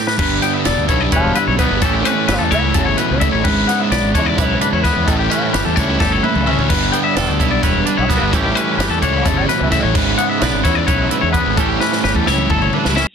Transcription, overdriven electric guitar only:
0.18 0.87 G2 medium
0.18 0.87 D3 medium
0.18 0.90 G3 loud
0.18 0.89 B3 medium
0.18 0.87 D4 medium
0.88 1.57 G2 medium
0.88 1.58 D3 medium
0.88 1.58 G3 medium
0.88 1.61 B3 medium
0.88 1.57 D4 medium
1.58 1.80 G2 medium
1.58 1.81 D3 medium
1.58 1.81 G3 medium
1.58 1.85 B3 medium
1.62 1.82 D4 medium
1.82 2.50 A2 medium
1.82 2.52 E3 medium
1.82 2.51 G3 medium
1.82 2.54 C#4 loud
1.86 2.55 E4 loud
2.51 3.20 A2 medium
2.51 3.24 E3 medium
2.51 3.21 G3 medium
2.51 3.21 C#4 medium
2.56 3.21 E4 medium
3.21 3.44 A2 medium
3.21 3.45 E3 medium
3.21 3.44 G3 medium
3.21 3.47 C#4 medium
3.21 3.48 E4 medium
3.45 4.13 G#2 medium
3.45 4.13 C#3 medium
3.45 4.14 G#3 medium
3.45 4.15 C#4 medium
3.45 4.14 E4 medium
4.14 4.83 C#3 medium
4.14 4.84 G#3 medium
4.14 4.83 C#4 medium
4.14 4.86 E4 medium
4.18 4.82 G#2 medium
4.83 5.05 G#2 medium
4.83 5.06 C#3 medium
4.83 5.06 G#3 medium
4.83 5.07 C#4 medium
4.83 5.10 E4 medium
5.06 5.75 A2 medium
5.06 5.77 E3 medium
5.06 5.78 G3 medium
5.06 5.77 C#4 medium
5.10 5.80 E4 medium
5.76 6.45 A2 medium
5.76 6.49 E3 medium
5.76 6.48 G3 medium
5.76 6.46 C#4 medium
5.80 6.46 E4 loud
6.46 6.68 A2 medium
6.46 6.70 E3 medium
6.46 6.71 G3 medium
6.46 6.69 C#4 medium
6.46 6.73 E4 medium
6.69 7.38 G2 medium
6.69 7.38 D3 medium
6.69 7.42 G3 medium
6.69 7.40 B3 medium
6.73 7.38 D4 medium
7.39 8.09 D3 medium
7.39 8.09 G3 medium
7.39 8.11 B3 medium
7.39 8.08 D4 medium
7.44 8.07 G2 medium
8.08 8.31 G2 medium
8.08 8.31 D3 medium
8.08 8.32 G3 medium
8.08 8.33 B3 medium
8.08 8.33 D4 medium
8.31 9.00 A2 medium
8.31 9.02 E3 medium
8.31 9.01 G3 loud
8.31 9.05 C#4 medium
8.35 9.05 E4 medium
9.02 9.70 A2 medium
9.02 9.74 E3 medium
9.02 9.71 G3 medium
9.02 9.72 C#4 medium
9.06 9.71 E4 medium
9.71 9.93 A2 medium
9.71 9.95 E3 medium
9.71 9.94 G3 medium
9.71 9.96 C#4 medium
9.71 9.97 E4 medium
9.94 10.62 G#2 medium
9.94 10.63 C#3 medium
9.94 10.64 G#3 medium
9.94 10.65 C#4 loud
9.94 10.63 E4 loud
10.63 11.33 C#3 medium
10.63 11.33 G#3 medium
10.63 11.33 C#4 medium
10.63 11.32 E4 medium
10.67 11.32 G#2 medium
11.33 11.55 G#2 medium
11.33 11.56 C#3 medium
11.33 11.56 G#3 medium
11.33 11.57 C#4 medium
11.37 11.57 E4 medium
11.56 12.25 A2 medium
11.56 12.25 E3 medium
11.56 12.26 G3 medium
11.56 12.27 C#4 medium
11.56 12.27 E4 loud
12.26 12.95 A2 medium
12.26 12.95 E3 medium
12.26 12.95 G3 medium
12.26 12.95 C#4 medium
12.26 12.94 E4 medium
12.95 13.07 A2 medium
12.95 13.07 E3 medium
12.95 13.07 G3 medium
12.95 13.07 C#4 medium
12.95 13.07 E4 medium

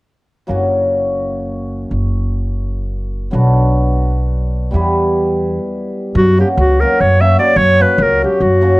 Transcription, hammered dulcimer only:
0.47 3.30 F#3 medium
0.47 3.37 A#3 medium
0.47 3.40 C#4 soft
0.47 3.34 F#4 medium
3.31 4.79 F#3 medium
3.31 4.72 B3 soft
3.31 6.46 D4 medium
3.31 4.77 F#4 medium
4.71 6.20 G3 medium
4.71 6.44 B3 medium
4.71 8.22 E4 soft
4.75 6.43 G4 medium
6.37 6.79 F#3 medium
6.37 6.53 A#3 soft
6.37 6.53 C#4 medium
6.37 6.53 F#4 medium
6.80 7.18 F#3 soft
6.80 6.95 A#3 medium
6.80 6.96 C#4 soft
6.80 6.96 F#4 medium
7.20 7.37 F#3 medium
7.20 7.34 A#3 medium
7.20 7.35 C#4 soft
7.20 7.35 F#4 medium
7.38 7.78 F#3 medium
7.38 7.52 A#3 soft
7.38 7.52 C#4 medium
7.38 7.52 F#4 medium
7.79 8.21 F#3 medium
7.79 7.94 A#3 medium
7.79 7.94 C#4 medium
7.79 7.94 F#4 medium
8.22 8.60 F#3 soft
8.22 8.36 A#3 soft
8.22 8.36 C#4 soft
8.22 8.37 F#4 medium
8.61 8.77 F#3 medium
8.61 8.75 A#3 soft
8.61 8.75 C#4 medium
8.61 8.75 F#4 medium

